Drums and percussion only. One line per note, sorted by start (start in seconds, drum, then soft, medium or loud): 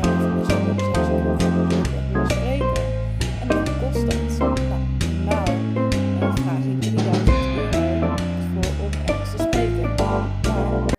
0.03 kick soft
0.03 ride medium
0.49 kick soft
0.49 hi-hat pedal medium
0.49 ride medium
0.79 ride soft
0.94 kick soft
0.94 ride medium
1.39 kick soft
1.39 hi-hat pedal medium
1.39 ride medium
1.70 snare soft
1.70 ride soft
1.84 kick soft
1.84 ride medium
2.30 kick soft
2.30 hi-hat pedal medium
2.30 ride medium
2.75 kick soft
2.75 ride medium
3.20 kick soft
3.20 hi-hat pedal medium
3.20 ride medium
3.52 ride soft
3.65 kick soft
3.65 ride medium
4.10 kick soft
4.10 hi-hat pedal medium
4.10 ride medium
4.56 kick soft
4.56 ride medium
5.01 kick soft
5.01 hi-hat pedal medium
5.01 ride medium
5.31 ride soft
5.46 kick soft
5.46 ride medium
5.92 kick soft
5.92 hi-hat pedal medium
5.92 ride medium
6.37 kick soft
6.37 ride medium
6.81 hi-hat pedal medium
6.97 snare medium
7.12 snare medium
7.27 kick medium
7.27 crash medium
7.72 kick soft
7.72 hi-hat pedal medium
7.72 ride medium
8.18 kick soft
8.18 ride medium
8.63 kick soft
8.63 hi-hat pedal medium
8.63 ride medium
8.93 ride soft
9.08 kick soft
9.08 ride medium
9.53 kick soft
9.53 hi-hat pedal medium
9.53 ride medium
9.98 kick soft
9.98 ride medium
10.44 kick soft
10.44 hi-hat pedal medium
10.44 ride medium
10.89 kick soft
10.89 ride medium